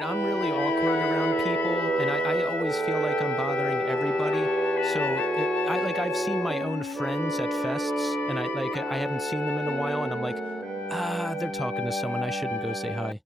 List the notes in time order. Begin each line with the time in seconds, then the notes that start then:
0.01 E2 E4 B4 G5 B5
0.44 A4
0.86 F#5
1.32 E5
1.77 G4 B4
2.20 B4
2.62 A4 E5 G5
3.46 E2 G4 B4 G5
3.90 A5
4.33 C#5
4.77 B4
5.17 F#4 A4 C#5
5.62 C#5
6.06 F#4 C#5
6.50 C#4
6.95 D2 D4 B4 D5 B5
7.85 A4 B5
8.30 E4 G4
8.74 D2 D4 A4 F#5 A5
9.65 F#2 B3
10.13 A3
10.62 G2 G3 B4 G5
11.62 D5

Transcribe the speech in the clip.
I'm really awkward around people, and I, I always feel like I'm bothering everybody. So it, I like I've seen my own friends at fests, and I like I haven't seen them in a while, and I'm like, ah, they're talking to someone. I shouldn't go say hi.